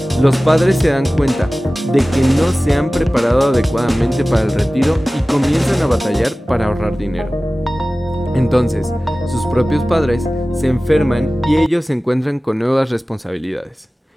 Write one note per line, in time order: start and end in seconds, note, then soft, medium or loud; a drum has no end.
0.00 0.22 D#3 medium
0.00 6.44 G#3 medium
0.00 6.44 C4 medium
0.00 6.44 D#4 medium
0.00 6.44 F4 medium
0.00 6.44 D5 loud
0.10 0.20 F1 medium
0.10 closed hi-hat medium
0.23 0.89 C2 medium
0.23 0.69 F3 medium
0.33 snare loud
0.33 closed hi-hat medium
0.48 snare soft
0.57 closed hi-hat medium
0.70 0.79 D#3 loud
0.70 closed hi-hat soft
0.80 1.27 D#3 medium
0.80 kick loud
0.80 closed hi-hat medium
1.05 1.15 F1 loud
1.05 closed hi-hat medium
1.18 kick medium
1.28 1.41 A#3 medium
1.28 snare loud
1.28 closed hi-hat medium
1.42 kick loud
1.52 1.58 D#3 loud
1.52 closed hi-hat medium
1.65 1.73 F1 medium
1.65 1.70 D#3 loud
1.76 closed hi-hat medium
1.88 1.97 F3 medium
1.99 2.66 F1 medium
1.99 2.12 D#3 medium
1.99 snare loud
1.99 closed hi-hat medium
2.12 2.20 F3 medium
2.12 snare loud
2.12 closed hi-hat medium
2.22 2.35 A#3 medium
2.22 snare medium
2.22 closed hi-hat medium
2.29 snare medium
2.29 closed hi-hat medium
2.36 2.46 F3 medium
2.36 snare medium
2.36 closed hi-hat medium
2.41 snare medium
2.41 closed hi-hat medium
2.47 closed hi-hat medium
2.69 2.80 F1 loud
2.69 3.16 F3 medium
2.69 kick loud
2.69 closed hi-hat medium
2.93 3.03 F1 loud
2.93 closed hi-hat medium
3.06 kick medium
3.17 snare loud
3.17 closed hi-hat medium
3.30 kick medium
3.41 3.47 G#3 medium
3.41 closed hi-hat medium
3.54 3.62 F1 medium
3.54 3.62 D#3 loud
3.54 closed hi-hat soft
3.64 4.00 D#3 medium
3.64 kick loud
3.64 closed hi-hat medium
3.77 closed hi-hat soft
3.88 3.98 F1 medium
3.88 snare loud
3.88 closed hi-hat medium
4.00 4.67 C2 medium
4.00 4.47 F3 medium
4.00 kick medium
4.12 closed hi-hat medium
4.26 closed hi-hat soft
4.35 kick loud
4.35 closed hi-hat medium
4.49 4.57 D#3 loud
4.49 closed hi-hat soft
4.59 5.05 D#3 medium
4.59 kick loud
4.59 closed hi-hat medium
4.82 4.93 F1 loud
4.82 snare loud
4.82 closed hi-hat medium
4.95 kick medium
5.06 5.19 A#3 medium
5.06 snare loud
5.06 closed hi-hat medium
5.19 kick medium
5.29 5.36 D#3 loud
5.29 snare loud
5.29 closed hi-hat medium
5.42 5.51 F1 medium
5.42 5.48 D#3 loud
5.42 snare loud
5.42 closed hi-hat medium
5.53 5.85 C2 medium
5.53 snare medium
5.53 closed hi-hat medium
5.59 snare medium
5.59 closed hi-hat medium
5.66 5.75 F3 medium
5.66 snare medium
5.66 closed hi-hat medium
5.72 snare medium
5.72 closed hi-hat medium
5.77 5.90 D#3 medium
5.77 closed hi-hat medium
5.90 5.98 D#1 medium
5.90 5.99 F3 medium
5.90 closed hi-hat soft
6.00 6.13 A#3 medium
6.00 closed hi-hat medium
6.14 6.22 C2 loud
6.14 6.24 F3 medium
6.14 closed hi-hat soft
6.25 closed hi-hat medium
6.48 11.66 F1 medium
6.48 6.94 F3 medium
6.48 11.66 G#3 medium
6.48 11.66 C4 medium
6.48 11.66 D#4 medium
6.48 11.66 F4 medium
6.48 11.66 C5 medium
7.19 7.25 G#3 medium
7.32 7.40 D#3 medium
7.42 7.78 D#3 medium
7.66 7.75 A#5 medium
7.80 8.25 F3 medium
7.80 7.86 A#5 medium
8.26 8.35 D#3 medium
8.37 8.83 D#3 medium
8.84 8.97 A#3 medium
9.07 9.14 D#3 medium
9.07 9.74 A#5 medium
9.21 9.26 D#3 medium
9.45 9.53 F3 medium
9.55 9.68 D#3 medium
9.68 9.76 F3 medium
9.79 9.91 A#3 medium
9.92 10.01 F3 medium
10.25 10.72 F3 medium
10.96 11.03 G#3 medium
11.10 11.18 D#3 medium
11.20 11.56 D#3 medium
11.43 11.52 A#5 medium
11.57 11.66 F3 medium
11.57 11.64 A#5 medium